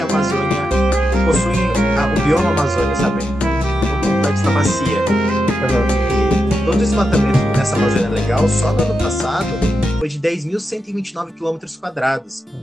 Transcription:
Already playing: F2 C4
0.08 F3 G3 C4 F4 G4, high bongo, high conga, long guiro, maracas
0.30 F4 G4, high conga, maracas
0.51 high bongo, high conga, short guiro, maracas
0.70 C2 G3 C4 G4 C5, high bongo, high conga, short guiro, maracas
0.91 G#4, muted nylon-string guitar stroke, high bongo, high conga, long guiro, maracas
1.12 G3 C4 F4 G4 A#4, high bongo, high conga, maracas
1.32 A#1 F3 G3 G4 C5, high bongo, low bongo, high conga, short guiro, maracas
1.54 C5 C#5, high bongo, high conga, short guiro, maracas
1.74 F3 G#3 C#4 F4 A#4, high bongo, high conga, long guiro, maracas
1.95 G#4, high conga, maracas
2.16 F4 G4, high bongo, high conga, short guiro, maracas
2.36 F2 G#3 C#4 F4 C#5, high bongo, high conga, short guiro, maracas
2.57 muted nylon-string guitar stroke, high bongo, high conga, long guiro, maracas
2.78 C#2 G#3 C#4 F4 G#4, high bongo, high conga, maracas
2.98 C2 F3 G#3 C#4 F4, high bongo, low bongo, high conga, short guiro, maracas
3.20 high bongo, short guiro, maracas
3.40 C3 E3 A#3 C4 E4, high bongo, high conga, long guiro, maracas
3.61 E4 G4, high conga, maracas
3.82 G4, high bongo, high conga, short guiro, maracas
4.02 G2 E3 A#3 C4 E4 G4 C5, high bongo, high conga, short guiro, maracas
4.23 G#4, muted nylon-string guitar stroke, high bongo, high conga, long guiro, maracas
4.44 E3 A#3 C4 E4 A#4, high bongo, high conga, maracas
4.65 E3 A#3 C4 E4 C5, high bongo, low bongo, high conga, short guiro, maracas
4.85 C5, high bongo, high conga, short guiro, maracas
5.07 C3 F3 G#3 C4 G4 A#4, high bongo, high conga, long guiro, maracas
5.27 C5, high conga, maracas
5.48 F4 G#4, high bongo, high conga, short guiro, maracas
5.68 C2 F3 G#3 C4 G4 C5, high bongo, high conga, short guiro, maracas
5.89 muted nylon-string guitar stroke, high bongo, high conga, long guiro, maracas
6.09 C2 F3 G#3 C4 G4, high bongo, high conga, maracas
6.30 C#2 F3 G#3 C4 G4, high bongo, low bongo, high conga, short guiro, maracas
6.51 C#4, high bongo, high conga, short guiro, maracas
6.71 C#3 F3 G#3 C#4 F4 A#4, high bongo, high conga, long guiro, maracas
6.92 F4, high conga, maracas
7.13 G#3 C#4 F4 A#4, high bongo, high conga, short guiro, maracas
7.17 G4
7.33 G#1 F3 G#3 C#4 F4 A#4, high bongo, high conga, low conga, short guiro, maracas
7.54 muted nylon-string guitar stroke, high bongo, high conga, low conga, long guiro, maracas
7.75 F3 G#3 C#4 F4 G#4 A#4, high conga, maracas
7.95 G#1 G#3 C#4 F4 A#4, high bongo, low bongo, high conga, short guiro, maracas
8.16 F4, high bongo, high conga, short guiro, maracas
8.37 G#3 C4 F4, high bongo, high conga, long guiro, maracas
8.58 high conga, maracas
8.79 G#3 C4 D#4 F4, high bongo, high conga, short guiro, maracas
8.99 D#2 C4 F4, high bongo, high conga, short guiro, maracas
9.20 muted nylon-string guitar stroke, high bongo, high conga, long guiro, maracas
9.40 C2 C4 F4, high conga, maracas
9.61 A#1 G#3 C4 F4, high bongo, low bongo, high conga, short guiro, maracas
9.83 A#4, high bongo, high conga, short guiro, maracas

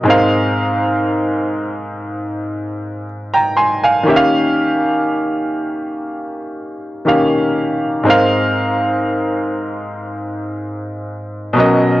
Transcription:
0.03 G#2 G#3 C4
0.08 A#4 F5
3.34 G5 A#5
3.57 G#5 C6
3.84 F5 G#5
4.03 D#3 A#3 C#4
4.08 G4 E5
4.16 F5
7.05 D#3 A#3 C#4 G4 F5
8.03 G#2 G#3 C4
8.08 A#4 F5
11.53 B2 F#3 C#4
11.58 A#4 D#5

